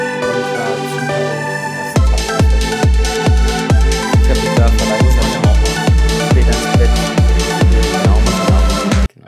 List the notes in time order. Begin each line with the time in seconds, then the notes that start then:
Already playing: D3 G3 B3 G4 B4 A5
0.22 B4 D5
0.33 G4
0.44 G4
0.55 F#5
0.66 G4
0.76 G4
0.87 G4
0.98 G5
1.09 G4 D5
1.20 G4
1.31 A5
1.96 E3 A3 C4 G4 A4 C5 E5, kick, closed hi-hat, riser
2.07 A4, closed hi-hat
2.18 A4, open hi-hat
2.28 E5 G5, closed hi-hat
2.39 A4, kick, closed hi-hat
2.50 A4, closed hi-hat
2.61 A4, open hi-hat
2.72 A4 F#5, closed hi-hat
2.83 A4, kick, closed hi-hat
2.94 A4, closed hi-hat
3.05 A4 F#5, open hi-hat
3.15 closed hi-hat
3.26 kick, closed hi-hat
3.37 closed hi-hat
3.48 open hi-hat
3.59 closed hi-hat
3.70 E5 G5, kick, closed hi-hat
3.81 A4, closed hi-hat
3.92 A4, open hi-hat
4.02 G5 B5, closed hi-hat
4.13 A4, kick, closed hi-hat
4.24 A4, closed hi-hat
4.35 A4, open hi-hat
4.46 C5 A5, closed hi-hat
4.57 A4, kick, closed hi-hat
4.68 A4, closed hi-hat
4.78 C5 A5, open hi-hat
4.89 closed hi-hat
5.00 kick, closed hi-hat
5.11 closed hi-hat
5.22 open hi-hat
5.33 closed hi-hat
5.44 D4 F#4 A4 D5 F#5, kick, closed hi-hat
5.55 A4, closed hi-hat
5.65 A4, open hi-hat
5.76 F#5 A5, closed hi-hat
5.87 A4, kick, closed hi-hat
5.98 A4, closed hi-hat
6.09 A4, open hi-hat
6.20 D5 F#5, closed hi-hat
6.31 A4, kick, closed hi-hat
6.42 A4, closed hi-hat
6.52 D5 F#5, open hi-hat
6.63 closed hi-hat
6.74 kick, closed hi-hat
6.85 closed hi-hat
6.96 open hi-hat
7.07 closed hi-hat
7.18 D5 F#5, kick, closed hi-hat
7.29 A4, closed hi-hat
7.39 A4, open hi-hat
7.50 F#5 A5, closed hi-hat
7.61 A4, kick, closed hi-hat
7.72 A4, closed hi-hat
7.83 A4, open hi-hat
7.94 D5 F#5, closed hi-hat
8.05 A4, kick, closed hi-hat
8.15 A4, closed hi-hat
8.26 C5 E5, open hi-hat
8.37 closed hi-hat
8.48 kick, closed hi-hat
8.59 closed hi-hat
8.70 open hi-hat
8.81 closed hi-hat
8.92 E3 A3 C4 G4 A4 C5 E5, kick, snare, closed hi-hat
9.02 A4, closed hi-hat